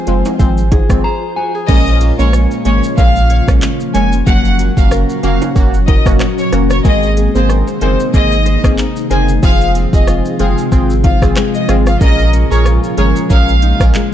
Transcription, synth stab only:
0.07 0.37 F3 medium
0.07 0.37 G#3 medium
0.07 0.37 C4 medium
0.39 0.62 F3 medium
0.39 0.62 G#3 medium
0.39 0.63 C4 loud
0.90 1.04 F3 medium
0.90 1.04 G#3 medium
0.90 1.04 C4 medium
1.68 2.14 G#3 loud
1.68 2.15 A#3 medium
1.68 2.15 C#4 loud
2.19 2.62 G#3 medium
2.19 2.62 A#3 medium
2.19 2.62 C#4 medium
2.65 2.95 G#3 medium
2.65 2.95 A#3 medium
2.65 2.96 C#4 medium
2.97 3.20 G#3 loud
2.97 3.21 A#3 medium
2.97 3.21 C#4 loud
3.48 3.68 G#3 medium
3.48 3.68 A#3 medium
3.48 3.69 C#4 medium
3.94 4.17 G#3 medium
3.94 4.17 A#3 medium
3.94 4.17 C#4 medium
4.27 4.73 A#3 loud
4.27 4.73 C#4 medium
4.27 4.73 F#4 loud
4.77 5.20 A#3 medium
4.77 5.20 C#4 medium
4.77 5.20 F#4 medium
5.23 5.53 A#3 medium
5.23 5.53 C#4 medium
5.23 5.54 F#4 medium
5.55 5.78 A#3 medium
5.55 5.79 C#4 medium
5.55 5.79 F#4 loud
6.06 6.26 A#3 medium
6.06 6.26 C#4 medium
6.06 6.27 F#4 medium
6.52 6.75 A#3 medium
6.52 6.75 C#4 medium
6.52 6.76 F#4 medium
6.85 7.31 A#3 loud
6.85 7.31 C4 medium
6.85 7.31 G#4 loud
7.35 7.78 A#3 medium
7.35 7.78 C4 medium
7.35 7.78 G#4 medium
7.81 8.11 A#3 medium
7.81 8.12 C4 medium
7.81 8.12 G#4 medium
8.14 8.37 A#3 medium
8.14 8.37 C4 medium
8.14 8.37 G#4 loud
8.64 8.84 A#3 medium
8.64 8.85 C4 medium
8.64 8.85 G#4 medium
9.10 9.33 A#3 medium
9.10 9.34 C4 medium
9.10 9.34 G#4 medium
9.42 9.89 C4 loud
9.42 9.89 F4 medium
9.42 9.89 G#4 loud
9.93 10.36 C4 medium
9.93 10.36 F4 medium
9.93 10.36 G#4 medium
10.39 10.70 C4 medium
10.39 10.70 F4 medium
10.39 10.70 G#4 medium
10.72 10.95 C4 medium
10.72 10.95 F4 medium
10.72 10.95 G#4 loud
11.22 11.42 C4 medium
11.22 11.43 F4 medium
11.22 11.43 G#4 medium
11.68 11.91 C4 medium
11.68 11.92 F4 medium
11.68 11.92 G#4 medium
12.01 12.47 C#4 loud
12.01 12.47 G#4 medium
12.01 12.47 A#4 loud
12.51 12.94 C#4 medium
12.51 12.94 G#4 medium
12.51 12.94 A#4 medium
12.98 13.28 C#4 medium
12.98 13.28 G#4 medium
12.98 13.28 A#4 medium
13.30 13.53 C#4 loud
13.30 13.53 G#4 medium
13.30 13.53 A#4 loud
13.80 14.01 C#4 medium
13.80 14.01 G#4 medium
13.80 14.01 A#4 medium

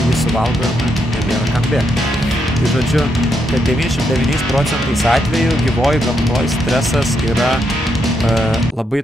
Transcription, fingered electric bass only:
0.00 0.11 D#1 medium
0.13 0.28 D#1 medium
0.29 0.45 D#1 medium
0.46 0.62 D#1 medium
0.62 0.78 D#1 loud
0.80 0.96 D#1 medium
0.97 1.12 D#1 medium
1.14 1.29 D#1 medium
1.30 1.46 G#1 medium
1.47 1.63 D#1 medium
1.64 1.80 C#2 medium
1.80 1.95 D#1 medium
1.96 2.13 C#2 medium
2.14 2.30 C#2 medium
2.31 2.47 D#1 medium
2.48 2.63 D#1 medium
2.64 2.80 D#1 loud
2.82 2.97 D#1 medium
2.98 3.14 D#1 medium
3.15 3.30 D#1 medium
3.31 3.47 D#1 loud
3.49 3.65 D#1 medium
3.66 3.81 D#1 medium
3.83 3.97 D#1 medium
3.97 4.14 G#1 medium
4.16 4.32 F1 loud
4.33 4.49 F#1 medium
4.50 4.65 B1 medium
4.65 4.82 C#2 loud
4.82 5.01 D2 medium
5.00 5.16 D#1 medium
5.17 5.33 D#1 medium
5.33 5.49 D#1 medium
5.51 5.67 D#1 medium
5.67 5.83 D#1 medium
5.84 6.00 D#1 medium
6.01 6.17 D#1 medium
6.18 6.34 D#1 medium
6.36 6.51 D#1 loud
6.52 6.67 D#1 medium
6.68 6.84 G#1 medium
6.86 7.01 D#1 medium
7.03 7.18 C#2 loud
7.19 7.37 D#1 loud
7.35 7.52 C#2 loud
7.53 7.69 F1 medium
7.70 7.86 D#1 medium
7.87 8.02 D#1 medium
8.02 8.19 D#1 loud
8.20 8.36 D#1 loud
8.37 8.53 D#1 medium
8.54 8.70 D#1 loud

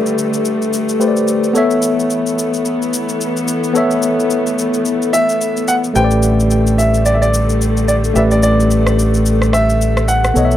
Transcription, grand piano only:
0.00 1.24 D5 medium
5.13 5.64 E5 loud
5.68 5.74 F#5 medium
5.96 6.74 G5 loud
6.78 7.07 E5 medium
7.06 7.14 D5 medium
7.14 7.22 E5 medium
7.22 7.87 D5 medium
7.88 7.94 D5 medium
8.16 8.21 E5 medium
8.32 8.42 D5 medium
8.43 9.57 D5 loud
9.53 10.10 E5 loud
10.08 10.56 F#5 medium

